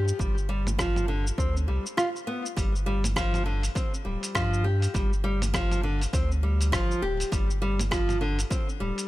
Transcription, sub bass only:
0.00 0.12 G2 medium
0.19 1.31 G1 medium
1.38 1.67 D2 loud
1.68 1.79 C2 medium
2.57 3.69 G1 loud
4.06 4.17 D1 medium
4.35 4.88 G2 loud
4.94 6.06 G1 medium
6.13 6.72 D2 loud
6.73 6.94 G1 medium
7.02 7.24 D1 loud
7.32 8.44 G1 medium
8.81 8.92 D1 medium

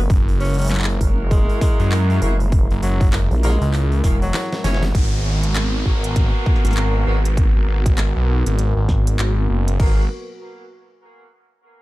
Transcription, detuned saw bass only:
0.10 0.99 F#1 loud
1.80 2.20 F#2 loud
2.71 2.81 F#1 loud
2.83 3.28 F#1 loud
3.61 4.02 C#2 loud
4.04 4.32 E1 loud
4.95 5.84 G#1 loud
5.86 6.31 G#1 loud
6.65 7.05 G#1 medium
7.07 7.53 G#1 loud
7.56 7.66 G#1 medium
7.68 8.13 G#1 loud
8.16 8.44 B1 medium
8.47 8.74 G#1 loud
8.77 9.17 G#1 loud
9.19 9.47 G#1 loud
9.49 9.78 F#1 loud
9.80 10.08 G#1 loud

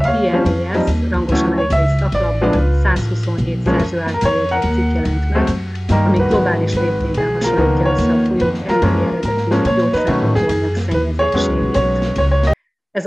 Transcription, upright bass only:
0.03 0.44 D#2 medium
0.45 0.86 F2 medium
0.87 1.28 D#2 medium
1.28 1.69 D2 medium
1.70 2.11 C#2 medium
2.12 2.53 A1 medium
2.54 2.95 C#2 medium
2.96 3.37 A1 medium
3.38 3.78 B1 medium
3.79 4.20 F#2 medium
4.22 4.63 F2 medium
4.64 5.04 D#2 medium
5.06 5.46 D2 medium
5.48 5.88 F#2 medium
5.89 6.30 G2 medium
6.33 6.72 G#2 medium
6.73 7.14 G#1 medium
7.15 7.55 B1 medium
7.57 7.97 C#2 medium
7.98 8.39 D#2 medium
8.40 8.66 F2 medium
8.67 muted upright bass stroke soft
8.82 9.08 F#2 medium
9.10 muted upright bass stroke soft
9.23 9.64 G#2 medium
9.65 9.91 A#2 medium
9.94 muted upright bass stroke soft
10.07 10.21 B2 medium
10.21 10.35 A2 medium
10.36 10.49 F#2 medium
10.49 10.90 F#2 medium
10.92 11.32 D#2 medium
11.34 11.48 E2 medium
11.48 11.61 C#2 medium
11.61 11.74 B1 medium
11.75 12.16 B1 medium
12.16 12.54 C#2 medium

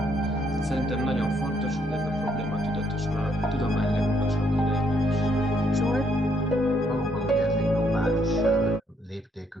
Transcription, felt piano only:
0.00 1.09 F5 medium
1.90 2.29 D#5 medium
2.27 3.42 F5 medium
3.43 3.83 F5 medium
3.82 4.61 D#5 medium
4.58 5.70 G5 medium
6.51 7.30 B4 loud
7.29 8.08 C#5 loud
8.06 8.38 B4 medium
8.35 8.43 D#5 medium
8.44 8.80 C#5 loud

